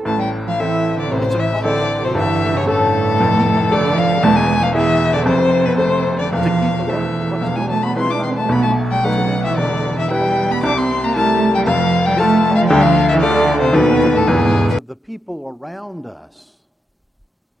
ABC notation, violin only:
X:1
M:4/4
L:1/16
Q:1/4=114
K:Am
V:1 name="Violin"
a g2 f e3 d c2 e2 d3 c | e3 ^c A8 d2 f2 | a ^g2 f e3 d c3 B c3 d | f4 e4 f ^g a b c' d' c' a |
b a2 g ^f3 e d3 e g3 b | d' c'2 _b a3 g f3 g a3 f | g f2 e d3 c B3 A ^G3 B |]